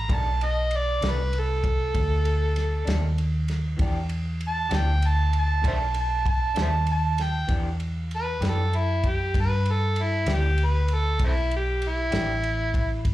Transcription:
0.00 0.16 A#5 medium
0.08 0.99 B1 medium
0.08 0.28 B2 medium
0.08 0.28 D#3 medium
0.08 0.28 A3 medium
0.08 0.28 D4 medium
0.08 kick loud
0.08 ride medium
0.14 0.47 A5 loud
0.41 ride medium
0.45 0.78 D#5 loud
0.71 ride medium
0.76 1.11 D5 loud
1.01 1.92 C2 medium
1.01 1.21 B2 medium
1.01 1.21 D#3 medium
1.01 1.21 A3 medium
1.01 1.20 D4 medium
1.01 snare loud
1.01 ride medium
1.09 1.41 B4 loud
1.33 ride medium
1.40 3.17 A4 loud
1.64 kick medium
1.64 ride medium
1.94 2.84 D2 medium
1.94 kick medium
1.94 ride medium
2.25 ride medium
2.56 snare soft
2.56 ride medium
2.85 3.77 D#2 loud
2.85 3.05 B2 medium
2.85 3.05 D#3 medium
2.85 3.05 A3 medium
2.85 3.04 D4 medium
2.85 snare loud
2.85 ride medium
3.18 ride medium
3.48 snare soft
3.48 ride medium
3.77 4.69 E2 medium
3.77 3.97 E3 medium
3.77 3.97 B3 medium
3.77 3.98 D4 medium
3.77 3.98 G4 medium
3.77 kick loud
3.77 ride medium
4.09 ride medium
4.41 ride medium
4.48 4.79 A5 loud
4.69 5.61 D2 medium
4.69 4.90 E3 medium
4.69 4.90 B3 medium
4.69 4.90 D4 medium
4.69 4.89 G4 medium
4.69 snare loud
4.69 ride medium
4.77 5.08 G5 loud
5.02 ride medium
5.07 5.35 A5 medium
5.33 ride medium
5.38 5.66 A5 medium
5.62 6.54 B1 medium
5.62 5.82 B2 medium
5.62 5.82 D#3 medium
5.62 5.82 A3 medium
5.62 5.83 D4 medium
5.62 kick medium
5.62 ride medium
5.68 5.75 C5 medium
5.68 5.77 E5 medium
5.68 5.96 A5 medium
5.94 ride medium
6.00 6.28 A5 medium
6.26 6.57 A5 loud
6.26 kick medium
6.26 ride medium
6.55 7.47 D#2 medium
6.55 6.75 B2 medium
6.55 6.75 D#3 medium
6.55 6.75 A3 medium
6.55 6.74 D4 medium
6.55 snare loud
6.55 ride medium
6.61 6.69 C5 medium
6.61 6.69 E5 medium
6.61 6.89 A5 medium
6.87 ride medium
6.92 7.24 A5 loud
7.18 7.50 G5 loud
7.18 snare soft
7.18 ride medium
7.47 8.39 E2 medium
7.47 7.67 E3 medium
7.47 7.67 B3 medium
7.47 7.68 D4 medium
7.47 7.68 G4 medium
7.47 kick loud
7.47 ride medium
7.80 ride medium
8.11 ride medium
8.16 8.44 B4 loud
8.41 9.32 F#2 medium
8.41 8.61 E3 medium
8.41 8.61 B3 medium
8.41 8.61 D4 medium
8.41 8.60 G4 medium
8.41 snare loud
8.41 ride medium
8.49 8.79 A4 medium
8.73 9.10 E4 medium
8.73 ride medium
9.04 kick medium
9.04 ride medium
9.08 9.36 G4 medium
9.34 10.25 G2 medium
9.34 kick medium
9.34 ride medium
9.41 9.73 B4 loud
9.66 ride medium
9.71 10.05 A4 medium
9.96 ride medium
10.03 10.30 E4 medium
10.26 11.17 D2 medium
10.26 10.47 E3 medium
10.26 10.46 B3 medium
10.26 10.46 D4 medium
10.26 10.46 G4 medium
10.26 snare loud
10.26 ride medium
10.34 10.67 G4 medium
10.58 ride medium
10.65 10.96 B4 medium
10.88 ride medium
10.94 11.22 A4 medium
11.19 12.10 B1 medium
11.19 kick loud
11.19 ride medium
11.24 11.31 A3 medium
11.24 11.32 C4 medium
11.24 11.52 E4 medium
11.51 ride medium
11.56 11.89 G4 medium
11.82 ride medium
11.88 13.05 E4 loud
12.11 13.03 A1 medium
12.11 12.32 E3 medium
12.11 12.31 B3 medium
12.11 12.31 D4 medium
12.11 12.30 G4 medium
12.11 snare loud
12.11 ride medium
12.44 ride medium
12.74 kick medium
12.74 ride medium
13.05 13.14 G1 medium
13.05 kick medium
13.05 ride medium

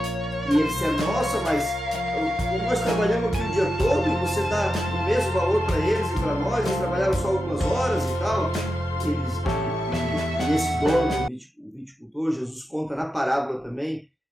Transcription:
0.00 0.75 A#1 medium
0.00 0.52 A#2 soft
0.00 0.95 A#2 medium
0.00 0.97 F3 medium
0.00 0.52 A#3 medium
0.00 0.51 C#4 medium
0.00 1.36 C#4 medium
0.00 0.50 F4 medium
0.00 1.36 F4 medium
0.00 1.36 A#4 medium
0.00 0.53 C#5 medium
0.00 closed hi-hat medium
0.04 3.76 A#4 medium
0.04 3.76 C#5 medium
0.04 7.57 F5 medium
0.04 3.76 C#6 medium
0.51 0.97 A#3 soft
0.51 0.98 C#4 soft
0.51 0.98 F4 soft
0.51 1.01 C5 medium
0.51 closed hi-hat medium
0.75 2.35 C2 medium
0.97 1.45 A#2 medium
0.97 1.45 F3 medium
0.97 1.45 A#3 medium
0.97 1.44 C#4 medium
0.97 1.43 F4 medium
0.97 snare medium
0.97 closed hi-hat medium
1.02 1.48 C#5 medium
1.44 1.91 A#3 soft
1.44 1.92 C#4 soft
1.44 1.92 F4 soft
1.44 closed hi-hat medium
1.48 1.91 F5 medium
1.91 2.39 F3 medium
1.91 2.39 A#3 medium
1.91 2.39 C#4 medium
1.91 2.37 F4 medium
1.91 closed hi-hat medium
1.95 2.90 F5 medium
2.38 3.29 A#1 medium
2.38 2.85 A#3 soft
2.38 2.86 C#4 soft
2.38 2.86 F4 medium
2.38 kick medium
2.38 closed hi-hat medium
2.85 3.79 A#2 medium
2.85 3.79 F3 medium
2.85 3.80 A#3 medium
2.85 3.75 C#4 medium
2.85 3.80 C#4 medium
2.85 3.75 F4 soft
2.85 3.81 F4 medium
2.85 3.75 A#4 medium
2.85 3.00 G#5 medium
2.85 snare medium
2.85 closed hi-hat medium
3.33 3.77 F#1 medium
3.33 6.62 A5 loud
3.33 kick medium
3.33 closed hi-hat medium
3.79 4.47 F1 medium
3.79 4.27 F2 medium
3.79 4.27 C3 medium
3.79 4.27 F3 medium
3.79 4.27 A3 medium
3.79 5.60 C4 medium
3.79 4.27 C4 medium
3.79 5.60 F4 medium
3.79 4.25 F4 medium
3.79 7.56 A4 medium
3.79 5.60 A4 medium
3.79 7.57 C5 medium
3.79 7.57 C6 medium
3.79 kick medium
3.79 closed hi-hat medium
4.26 4.73 F3 soft
4.26 4.74 A3 soft
4.26 4.74 C4 soft
4.26 4.74 F4 soft
4.26 closed hi-hat medium
4.50 6.13 F1 medium
4.74 5.22 F2 medium
4.74 5.22 C3 medium
4.74 5.22 F3 medium
4.74 5.22 A3 medium
4.74 5.21 C4 medium
4.74 5.20 F4 medium
4.74 snare medium
4.74 closed hi-hat medium
5.21 5.67 F3 soft
5.21 5.68 A3 soft
5.21 5.69 C4 soft
5.21 5.69 F4 medium
5.21 closed hi-hat medium
5.68 6.16 F3 medium
5.68 6.17 A3 medium
5.68 6.15 C4 medium
5.68 6.14 F4 medium
5.68 kick medium
5.68 closed hi-hat medium
5.94 snare soft
6.15 7.09 C2 medium
6.15 6.64 F3 medium
6.15 6.64 A3 soft
6.15 6.65 C4 medium
6.15 6.64 F4 medium
6.15 kick medium
6.15 closed hi-hat medium
6.64 7.59 F2 medium
6.64 7.59 C3 medium
6.64 7.60 F3 medium
6.64 7.61 A3 medium
6.64 7.55 C4 medium
6.64 7.60 C4 loud
6.64 7.56 F4 medium
6.64 7.61 F4 loud
6.64 7.56 A4 medium
6.64 snare medium
6.64 closed hi-hat medium
7.13 7.57 F#1 medium
7.13 kick medium
7.13 closed hi-hat medium
7.60 8.27 F1 medium
7.60 8.07 F2 medium
7.60 8.07 C3 medium
7.60 8.08 F3 medium
7.60 8.07 A3 medium
7.60 9.36 C4 medium
7.60 8.06 C4 medium
7.60 9.37 F4 medium
7.60 8.05 F4 medium
7.60 11.28 A4 medium
7.60 9.37 A4 medium
7.60 9.44 C5 medium
7.60 9.44 F5 medium
7.60 9.44 C6 medium
7.60 kick medium
7.60 crash medium
8.06 9.01 F3 soft
8.06 9.01 A3 medium
8.06 8.99 C4 medium
8.06 8.98 F4 medium
8.06 closed hi-hat medium
8.30 9.46 F1 medium
8.54 snare loud
8.54 closed hi-hat medium
8.99 9.46 F3 medium
8.99 9.46 A3 soft
8.99 9.46 C4 medium
8.99 9.46 F4 medium
8.99 closed hi-hat medium
9.45 9.89 A1 medium
9.45 9.92 A2 medium
9.45 10.82 A2 medium
9.45 9.92 E3 medium
9.45 9.93 G3 medium
9.45 10.78 C#4 medium
9.45 9.93 C#4 medium
9.45 9.92 E4 medium
9.45 10.79 G4 medium
9.45 11.28 G4 medium
9.45 10.79 A4 loud
9.45 9.91 A4 medium
9.45 11.28 E5 medium
9.45 11.28 C#6 medium
9.45 kick loud
9.45 snare medium
9.92 10.82 E2 loud
9.92 10.37 G3 medium
9.92 10.38 C#4 medium
9.92 10.39 E4 medium
9.92 10.39 A4 medium
9.92 10.41 E5 medium
9.92 snare medium
10.17 snare medium
10.38 10.86 G3 medium
10.38 10.86 C#4 medium
10.38 10.85 E4 medium
10.38 10.84 A4 medium
10.38 10.83 F#5 medium
10.38 snare medium
10.85 11.28 C#2 medium
10.85 11.28 G3 soft
10.85 11.28 C#4 medium
10.85 11.28 E4 medium
10.85 11.28 G4 medium
10.85 11.28 A4 medium
10.85 11.28 B4 medium
10.85 11.28 F#5 medium
10.85 snare medium
11.10 snare medium

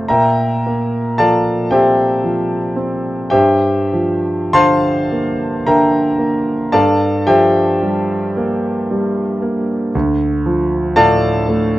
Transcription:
0.00 0.11 C3 soft
0.00 0.12 A3 soft
0.00 0.11 C5 soft
0.00 0.11 F5 soft
0.00 0.12 A5 soft
0.00 0.12 C6 medium
0.08 3.29 A#2 soft
0.08 1.14 A#4 medium
0.08 1.14 E5 medium
0.08 1.14 G5 medium
0.08 1.17 A#5 medium
0.66 1.51 A#3 soft
1.18 2.03 F3 soft
1.18 1.68 A4 medium
1.18 1.68 D5 medium
1.18 1.68 F5 medium
1.18 1.71 A5 medium
1.71 2.56 C4 soft
1.71 2.74 G4 soft
1.71 2.74 C5 soft
1.71 2.74 E5 soft
1.71 2.77 G5 medium
2.24 3.10 F3 soft
2.76 3.32 C4 soft
3.30 6.69 G2 soft
3.30 4.52 G4 medium
3.30 4.52 C5 medium
3.30 4.52 E5 medium
3.30 4.55 G5 medium
3.93 4.91 F3 soft
4.53 5.44 D3 soft
4.53 5.62 C5 medium
4.53 5.62 F5 medium
4.53 5.62 A5 medium
4.53 5.66 C6 loud
5.12 5.98 A#3 soft
5.67 6.53 D3 soft
5.67 6.70 A#4 medium
5.67 6.70 E5 medium
5.67 6.70 G5 medium
5.67 6.73 A#5 medium
6.19 6.73 A#3 soft
6.72 9.90 G2 soft
6.72 7.24 A4 medium
6.72 7.23 D5 medium
6.72 7.23 F5 medium
6.72 7.27 A5 medium
7.27 8.15 F3 soft
7.27 9.90 G4 medium
7.27 9.91 C5 medium
7.27 9.90 E5 medium
7.27 9.94 G5 medium
7.83 8.69 G3 soft
8.37 9.21 A#3 soft
8.91 9.74 G3 soft
9.42 9.94 A#3 soft
9.95 11.79 D2 medium
10.46 11.29 F3 soft
10.96 11.79 A2 soft
10.96 11.79 A4 medium
10.96 11.79 D5 medium
10.96 11.79 F5 medium
10.96 11.79 A5 medium
11.49 11.79 A3 soft

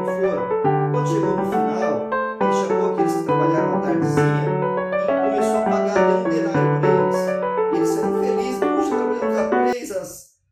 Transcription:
0.00 0.62 F#3 medium
0.08 0.21 C#5 medium
0.24 0.36 D5 medium
0.38 0.50 B4 medium
0.51 0.64 A4 medium
0.64 1.07 D3 medium
0.64 0.83 G4 medium
0.94 1.51 B4 medium
1.10 1.23 E3 medium
1.23 1.37 F#3 medium
1.38 1.52 G3 medium
1.52 2.38 A3 medium
1.52 1.70 F#5 medium
1.82 2.00 D5 medium
2.12 2.30 C5 medium
2.41 2.59 G3 medium
2.41 2.59 B4 medium
2.70 2.88 F#3 medium
2.70 2.88 A4 medium
2.98 3.16 E3 medium
2.98 3.17 G4 medium
3.28 3.43 D3 medium
3.28 4.15 B4 medium
3.43 3.57 E3 medium
3.57 3.72 F#3 medium
3.73 3.87 G3 medium
3.88 4.02 E3 medium
4.02 4.16 D3 medium
4.17 4.35 D3 medium
4.17 4.60 A4 medium
4.47 5.04 F#3 medium
4.62 4.76 B4 medium
4.77 4.91 C#5 medium
4.92 5.06 D5 medium
5.08 5.26 C#4 medium
5.08 5.15 E5 medium
5.17 5.23 F#5 medium
5.23 5.30 E5 medium
5.32 5.39 F#5 medium
5.38 5.55 A3 medium
5.38 5.47 E5 medium
5.48 5.55 F#5 medium
5.54 5.62 E5 medium
5.62 5.84 G3 medium
5.62 5.70 F#5 medium
5.71 5.94 E5 medium
5.95 6.14 F#3 loud
5.95 6.13 D5 medium
6.25 6.43 E3 medium
6.25 6.43 C#5 medium
6.54 6.73 D3 medium
6.54 6.73 B4 medium
6.83 7.70 F#3 medium
6.83 6.98 A4 medium
6.98 7.13 B4 medium
7.14 7.28 C#5 medium
7.28 7.42 D5 medium
7.42 7.57 B4 medium
7.57 7.72 A4 medium
7.73 7.91 E3 medium
7.73 7.81 G4 soft
7.80 7.88 A4 medium
7.88 7.97 G4 soft
7.97 8.05 A4 soft
8.03 8.61 G3 medium
8.03 8.13 G4 soft
8.14 8.22 A4 soft
8.21 8.29 G4 medium
8.28 8.37 A4 medium
8.37 8.61 G4 medium
8.62 8.81 D4 medium
8.62 8.77 F#4 medium
8.77 8.92 G4 medium
8.91 9.10 B3 medium
8.91 9.06 A4 medium
9.07 9.22 B4 medium
9.22 9.41 A3 medium
9.22 9.36 C#5 medium
9.37 9.52 D5 medium
9.52 9.73 B3 medium
9.52 9.70 F#4 medium

